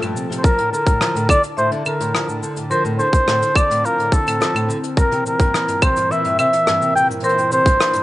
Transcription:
Already playing: analog synth pad A#2 F3 A3 A5, marimba F4
0.02 nylon-string guitar G2, closed hi-hat, cabasa, claves
0.16 nylon-string guitar C3, cabasa
0.30 nylon-string guitar C3, closed hi-hat, cabasa
0.37 flugelhorn C5
0.43 analog synth pad D3, nylon-string guitar F3, marimba A#4, flugelhorn A#4, kick, cabasa
0.58 nylon-string guitar A2, closed hi-hat
0.72 nylon-string guitar D3, flugelhorn A#4, cabasa
0.87 nylon-string guitar A2, kick, closed hi-hat, cabasa
1.01 nylon-string guitar F3, cross-stick, cabasa
1.15 nylon-string guitar A2, closed hi-hat, cabasa
1.29 nylon-string guitar D3, flugelhorn D5, kick, cabasa, claves
1.44 closed hi-hat, cabasa
1.57 nylon-string guitar A2, flugelhorn C5, marimba E5, cabasa
1.71 nylon-string guitar D3, closed hi-hat
1.86 nylon-string guitar D3, flugelhorn A#4, cabasa, claves
2.00 nylon-string guitar A2, closed hi-hat, cabasa
2.15 nylon-string guitar F3, cross-stick, cabasa
2.28 nylon-string guitar A2, cabasa
2.43 nylon-string guitar D3, cabasa
2.57 nylon-string guitar A2, closed hi-hat, cabasa
2.71 nylon-string guitar F3, analog synth pad C4, marimba A#4, flugelhorn C5, cabasa
2.85 nylon-string guitar A2, cabasa
2.99 nylon-string guitar D3, flugelhorn C5, cabasa
3.13 kick, closed hi-hat, cabasa
3.27 nylon-string guitar A2, cross-stick, cabasa
3.41 nylon-string guitar D3, closed hi-hat, cabasa
3.55 nylon-string guitar D3, flugelhorn D5, kick, cabasa, claves
3.70 nylon-string guitar A2, closed hi-hat, cabasa
3.84 nylon-string guitar F3, flugelhorn A#4, marimba F5, cabasa
3.98 nylon-string guitar A2, closed hi-hat
4.12 nylon-string guitar D3, flugelhorn A4, kick, cabasa
4.27 nylon-string guitar A2, closed hi-hat, cabasa, claves
4.40 nylon-string guitar F3, cross-stick, cabasa
4.55 nylon-string guitar A2, closed hi-hat, cabasa, claves
4.69 nylon-string guitar D3, cabasa
4.84 closed hi-hat, cabasa
4.97 nylon-string guitar G2, analog synth pad A#2 E3 A#4, flugelhorn A#4, marimba A#4, kick, cabasa
5.11 nylon-string guitar C3, closed hi-hat
5.26 nylon-string guitar C3, flugelhorn A#4, cabasa
5.40 nylon-string guitar G2, kick, closed hi-hat, cabasa
5.54 nylon-string guitar E3, cross-stick, cabasa
5.68 nylon-string guitar G2, closed hi-hat, cabasa
5.82 nylon-string guitar C3, flugelhorn C5, kick, cabasa, claves
5.96 nylon-string guitar G2, closed hi-hat, cabasa
6.11 nylon-string guitar E3, flugelhorn E5, marimba E5, cabasa
6.25 nylon-string guitar G2, closed hi-hat
6.39 nylon-string guitar C3, flugelhorn E5, cabasa, claves
6.53 closed hi-hat, cabasa
6.67 nylon-string guitar G2, cross-stick, cabasa
6.81 nylon-string guitar C3, cabasa
6.95 nylon-string guitar C3, flugelhorn G5, cabasa
7.09 nylon-string guitar G2, closed hi-hat, cabasa
7.20 nylon-string guitar E3, analog synth pad D4, marimba A#4, flugelhorn C5, closed hi-hat, cabasa
7.29 closed hi-hat
7.37 nylon-string guitar G2, closed hi-hat, cabasa
7.51 nylon-string guitar C3, flugelhorn C5, cabasa
7.66 nylon-string guitar G2, kick, closed hi-hat, cabasa
7.80 nylon-string guitar E3, cross-stick, cabasa
7.93 nylon-string guitar G2, closed hi-hat, cabasa

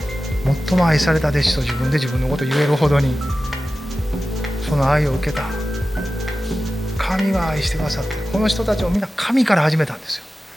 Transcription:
Already playing: ambient pad A3 C4 G4, felt piano C5
0.00 detuned saw bass A1, felt piano A3 G4 B4 C5, kick, shaker
0.09 synth bell C7, cabasa
0.24 shaker
0.30 felt piano A3 G4 B4 C5, kick
0.46 low bongo
0.55 cabasa
0.65 felt piano A3 G4
0.69 felt piano B4, shaker
0.73 felt piano C5
0.78 finger snap
0.92 shaker
1.01 detuned saw bass C2, low bongo, cabasa
1.15 shaker
1.38 shaker
1.44 felt piano A3 G4 B4 C5, kick, low bongo, cabasa
1.61 shaker
1.69 synth bell E6, finger snap
1.82 felt piano A3 G4 B4 C5, synth bell G6, shaker
1.93 cabasa
2.07 shaker
2.13 felt piano A3 G4 B4, kick
2.17 felt piano C5
2.30 low bongo
2.38 synth bell G6, cabasa
2.48 felt piano A3 G4
2.53 felt piano B4 C5, synth bell G6, shaker
2.61 finger snap
2.76 shaker
2.84 detuned saw bass C2, low bongo, cabasa
2.99 shaker
3.21 synth bell E6, shaker
3.29 synth bell D6, kick, cabasa
3.44 synth bell D6, shaker
3.53 finger snap
3.67 kick, shaker
3.75 detuned saw bass E1, cabasa
3.90 shaker
3.96 detuned saw bass A1, felt piano A3 G4, ambient pad B4, kick
4.00 felt piano B4
4.13 low bongo
4.22 cabasa
4.31 felt piano A3
4.35 felt piano G4 B4, shaker
4.44 finger snap
4.59 shaker
4.66 detuned saw bass A1, low bongo, cabasa
4.82 shaker
5.05 shaker
5.11 felt piano A3 G4, kick, low bongo, cabasa
5.15 felt piano B4
5.28 shaker
5.35 synth bell E6, finger snap
5.48 felt piano A3 G4 B4, synth bell G6, shaker
5.58 detuned saw bass A1, cabasa
5.74 shaker
5.80 felt piano A3 G4 B4, kick
5.95 synth bell G6, low bongo
6.05 cabasa
6.15 felt piano A3
6.19 felt piano G4 B4, shaker
6.28 finger snap
6.42 shaker
6.50 detuned saw bass A1, low bongo, cabasa
6.65 shaker
6.73 detuned saw bass A1
6.88 shaker
6.94 felt piano A3 G4 B4, kick, cabasa
7.10 synth bell B6, shaker
7.19 finger snap
7.31 detuned saw bass A1, felt piano A3 G4, kick, shaker
7.35 felt piano B4
7.42 synth bell B6, cabasa
7.56 shaker
7.63 felt piano A3 G4, kick
7.68 felt piano B4
7.79 low bongo
7.88 cabasa
7.98 felt piano A3 G4, shaker
8.06 felt piano B4
8.11 finger snap
8.25 shaker
8.34 detuned saw bass A1, low bongo, cabasa
8.48 shaker
8.71 shaker
8.78 felt piano A3 G4, kick, low bongo, cabasa
8.82 felt piano B4

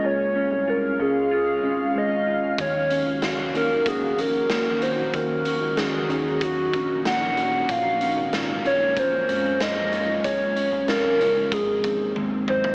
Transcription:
Already playing: clean electric guitar G#3 C#4 F4, ambient pad C#4
0.04 analog synth bass C#2, ambient pad G#3 F5, soft synth lead C#5
0.35 clean electric guitar C#4
0.51 analog synth bass C2
0.68 clean electric guitar F4, soft synth lead A#4
0.99 analog synth bass C#2, clean electric guitar C#4, soft synth lead G#4
1.31 clean electric guitar F4
1.62 analog synth bass G#1, clean electric guitar C#4
1.95 clean electric guitar G#3, soft synth lead D#5
2.27 clean electric guitar F4
2.58 analog synth bass D#2, clean electric guitar D#3, ambient pad D#3 A#3 F#4, soft synth lead C#5, kick, closed hi-hat
2.90 clean electric guitar C#4, closed hi-hat
3.06 analog synth bass C#2
3.22 clean electric guitar F#4, snare, closed hi-hat
3.54 analog synth bass D#2, clean electric guitar C#4, soft synth lead A#4, closed hi-hat
3.86 clean electric guitar F#4, soft synth lead G#4, kick, closed hi-hat
4.18 analog synth bass A#1, clean electric guitar C#4, soft synth lead A#4, closed hi-hat
4.50 clean electric guitar A#3, snare, closed hi-hat
4.82 clean electric guitar F#4, soft synth lead C5, closed hi-hat
5.12 analog synth bass D#2, clean electric guitar D#3, ambient pad D#4, soft synth lead A#4, kick, closed hi-hat
5.45 clean electric guitar C#4, closed hi-hat
5.61 analog synth bass C#2
5.77 clean electric guitar F#4, soft synth lead G#4, snare, closed hi-hat
6.09 analog synth bass D#2, clean electric guitar C#4, closed hi-hat
6.41 clean electric guitar F#4, soft synth lead F#4, kick, closed hi-hat
6.73 analog synth bass A#1, clean electric guitar C#4, kick, closed hi-hat
7.05 clean electric guitar A#3, soft synth lead F#5, snare, closed hi-hat
7.37 clean electric guitar F#4, closed hi-hat
7.67 analog synth bass A#1, clean electric guitar A#2, ambient pad G#3 A#3 C#4, soft synth lead F5, kick, closed hi-hat
8.01 clean electric guitar C#4, closed hi-hat
8.17 analog synth bass G#1
8.33 clean electric guitar F4, snare, closed hi-hat
8.65 analog synth bass A#1, clean electric guitar C#4, soft synth lead C#5, closed hi-hat
8.97 clean electric guitar F4, soft synth lead C5, kick, closed hi-hat
9.29 analog synth bass F2, clean electric guitar C#4, closed hi-hat
9.60 clean electric guitar G#3, soft synth lead D#5, snare, closed hi-hat
9.92 clean electric guitar F4, closed hi-hat
10.23 analog synth bass C#2, ambient pad F3, soft synth lead C#5, kick, closed hi-hat
10.56 clean electric guitar C#4, closed hi-hat
10.72 analog synth bass C2
10.88 clean electric guitar F4, soft synth lead A#4, snare, closed hi-hat
11.20 analog synth bass C#2, clean electric guitar C#4, closed hi-hat
11.51 analog synth bass G#1, clean electric guitar G#2, ambient pad D#3 C4, soft synth lead G#4, kick, closed hi-hat
11.84 analog synth bass D#2, clean electric guitar C4, kick, closed hi-hat
12.15 clean electric guitar G#3, high tom
12.47 clean electric guitar D#4, soft synth lead C5, mid tom
12.64 floor tom

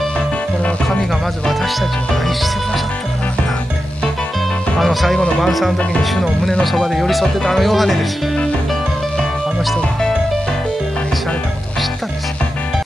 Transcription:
Already playing: fingered electric bass D2
0.00 clean electric guitar D5
0.15 clean electric guitar A3 D4 E4, bombo rim, cowbell, high conga, short guiro
0.32 clean electric guitar A3 D4 F#4, low conga, short guiro
0.48 fingered electric bass F#2, cowbell, high conga, long guiro
0.64 clean electric guitar A3 D4 F#4, bombo rim
0.80 fingered electric bass B1, clean electric guitar A3 D4 F#4, bombo low, bombo rim, cowbell, high conga, low conga, low timbale, short guiro
0.96 fingered electric bass A1, short guiro
1.12 fingered electric bass G1, bombo low, cowbell, high conga, long guiro
1.44 clean electric guitar B3 D4 G4 A4, bombo rim, cowbell, high conga, short guiro
1.60 clean electric guitar B3 D4 G4 B4, short guiro
1.76 fingered electric bass B1, cowbell, high conga, long guiro
1.92 clean electric guitar B3 D4 G4
2.09 fingered electric bass B1, clean electric guitar B3 D4 G4 D5, bombo low, bombo rim, cowbell, high conga, low timbale, short guiro
2.25 clean electric guitar D5, short guiro
2.41 fingered electric bass G1, clean electric guitar B4, bombo low, cowbell, high conga, long guiro
2.59 clean electric guitar B4
2.73 clean electric guitar B3 D4 G4, bombo rim, cowbell, high conga, short guiro
2.89 clean electric guitar B3 D4 G4, short guiro
3.05 fingered electric bass B1, cowbell, high conga, long guiro
3.22 clean electric guitar B3 D4 G4
3.38 fingered electric bass B1, clean electric guitar B3 D4 G4, bombo low, bombo rim, cowbell, high conga, low conga, low timbale, short guiro
3.55 short guiro
3.70 fingered electric bass D2, bombo low, cowbell, high conga, long guiro
4.02 clean electric guitar A3 D4 F#4 A4, bombo rim, cowbell, high conga, short guiro
4.18 clean electric guitar A3 D4 F#4 B4, short guiro
4.33 fingered electric bass F#2, clean electric guitar C5, cowbell, high conga, long guiro
4.50 clean electric guitar A3 D4 F#4
4.66 fingered electric bass F#2, clean electric guitar A3 D4 F#4, bombo low, bombo rim, cowbell, high conga, low timbale, short guiro
4.81 clean electric guitar D5, short guiro
4.96 fingered electric bass D2, clean electric guitar C5, bombo low, cowbell, high conga, long guiro
5.30 clean electric guitar A3 D4 F#4, bombo rim, cowbell, high conga, high timbale, short guiro
5.46 clean electric guitar A3 D4 F#4, low conga, high timbale, short guiro
5.63 fingered electric bass F#2, cowbell, high conga, long guiro
5.79 clean electric guitar A3 D4 F#4, bombo rim
5.95 fingered electric bass F#2, clean electric guitar A3 D4 F#4, bombo low, bombo rim, cowbell, high conga, low conga, low timbale, short guiro
6.11 low timbale, short guiro
6.27 fingered electric bass G2, bombo low, cowbell, high conga, long guiro
6.59 clean electric guitar B3 D4 G4, bombo rim, cowbell, high conga, short guiro
6.76 clean electric guitar G5, short guiro
6.92 fingered electric bass D2, cowbell, high conga, long guiro
7.08 clean electric guitar B3 D4 G4 E5
7.24 fingered electric bass D2, clean electric guitar B3 D4 G4 D5, bombo low, bombo rim, cowbell, high conga, low timbale, short guiro
7.40 clean electric guitar B3 D4 F#4 B4, short guiro
7.57 fingered electric bass G2, clean electric guitar A4, bombo low, cowbell, high conga, long guiro
7.74 clean electric guitar G4
7.88 clean electric guitar B3 D4 E4 G4, bombo rim, cowbell, high conga, short guiro
8.05 clean electric guitar D4, short guiro
8.21 fingered electric bass D2, clean electric guitar D4, cowbell, high conga, long guiro
8.36 clean electric guitar B3 D4 E4
8.52 fingered electric bass D2, clean electric guitar B3 D4 G4, bombo low, bombo rim, cowbell, high conga, low conga, low timbale, short guiro
8.69 clean electric guitar B3 D4 G4 D5, short guiro
8.86 fingered electric bass D2, clean electric guitar C5, bombo low, cowbell, high conga, long guiro
9.03 clean electric guitar D5
9.18 clean electric guitar A3 D4 F#4 D5, bombo rim, cowbell, high conga, short guiro
9.35 short guiro
9.51 fingered electric bass A1, cowbell, high conga, long guiro
9.67 clean electric guitar A3 D4 F#4 B5
9.82 fingered electric bass A1, clean electric guitar A3 D4 F#4 A5, bombo low, bombo rim, cowbell, high conga, short guiro
9.99 clean electric guitar A3 D4 A4 E5, short guiro
10.15 fingered electric bass G1, bombo low, cowbell, high conga, long guiro
10.31 clean electric guitar D5
10.47 clean electric guitar B3 D4 G4 B4, bombo rim, cowbell, high conga, short guiro
10.64 clean electric guitar A4, short guiro
10.79 fingered electric bass D2, clean electric guitar G4, cowbell, high conga, long guiro
10.96 clean electric guitar B3 D4 G4, bombo rim
11.11 fingered electric bass D2, clean electric guitar B3 D4 G4, bombo low, bombo rim, cowbell, high conga, low conga, low timbale, short guiro
11.27 clean electric guitar B3 D4 G4, short guiro
11.44 fingered electric bass G1, bombo low, cowbell, high conga, long guiro
11.75 clean electric guitar B3 D4 G4, bombo rim, cowbell, high conga, short guiro
11.92 short guiro
12.08 fingered electric bass D2, cowbell, high conga, long guiro
12.23 clean electric guitar B3 D4 G4
12.40 fingered electric bass D2, clean electric guitar B3 D4 G4, bombo low, bombo rim, cowbell, high conga, short guiro
12.56 clean electric guitar B3 D4 G4, short guiro
12.73 fingered electric bass G1, clean electric guitar G5, bombo low, cowbell, high conga, long guiro

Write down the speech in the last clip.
これは神がまず私たちを愛してくださったからなんだって。あの最後の晩餐の時に主の胸のそばで寄り添ってたあのヨハネですよ。あの人が愛されたことを知ったんですよ。